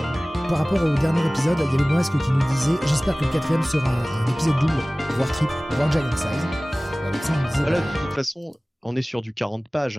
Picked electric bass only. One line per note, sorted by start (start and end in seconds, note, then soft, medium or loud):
0.00 0.13 D#2 medium
0.14 0.24 F2 medium
0.35 0.54 F3 medium
0.55 0.74 F#2 medium
0.97 1.16 G2 loud
1.17 1.37 G2 medium
1.48 1.58 D2 loud
1.59 1.79 F2 medium
1.79 2.37 G2 medium
2.41 2.51 C2 medium
2.62 2.72 C2 medium
2.82 3.01 A#1 medium
3.03 3.13 C2 loud
3.24 3.43 C3 loud
3.44 3.63 C3 medium
3.85 4.05 G1 loud
4.07 4.26 G1 medium
4.37 4.47 D2 medium
4.47 4.68 F1 loud
4.68 5.26 G1 medium
5.30 5.39 F1 medium
5.49 5.59 F1 loud
5.69 5.89 D#2 medium
5.92 6.01 F1 loud
6.12 6.30 F2 loud
6.30 6.50 F2 medium
6.73 6.92 G1 medium
6.92 7.12 G1 medium
7.24 7.34 D2 loud
7.34 7.55 F1 loud
7.55 8.12 G1 loud